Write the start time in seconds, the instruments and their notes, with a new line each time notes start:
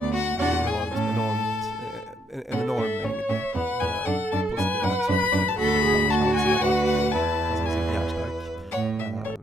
Already playing: cello D2, viola B3, violin D5
0.12 violin F#4 F#5
0.39 cello E2, viola D4, violin F#4 F#5
0.65 violin G#4 G#5
0.92 cello A2, viola C#4, violin A4 A5
2.52 cello A2, violin C#4 F#5, viola A4
2.77 cello A2, violin C#4 E5
3.03 cello A2, violin C#4 C#5, viola C#5
3.29 cello A2, violin C#4 E5
3.55 cello E2, violin B3 F#5, viola B4
3.80 cello E2, violin B3 G#5
4.05 cello F#2, violin D4 F#5, viola A4
4.31 cello F#2, violin D4 A5
4.57 cello F#2, violin D4 G#5, viola B4
4.82 cello F#2, violin D4 F#5
5.08 cello F#2, violin D4 B5
5.32 cello F#2, violin D4
5.48 violin A5
5.57 cello D2, violin F#4 B5, viola A4
5.84 viola G#4
6.09 violin F#4 A5, viola F#4
6.35 violin G#5
6.60 cello D2, violin B4 F#5
6.86 violin F#5
7.12 cello E2, viola E4, violin B4 A5
7.65 violin B4 G#5
8.71 cello A2, violin C#5 F#5
8.99 violin E5
9.25 viola A4, violin C#5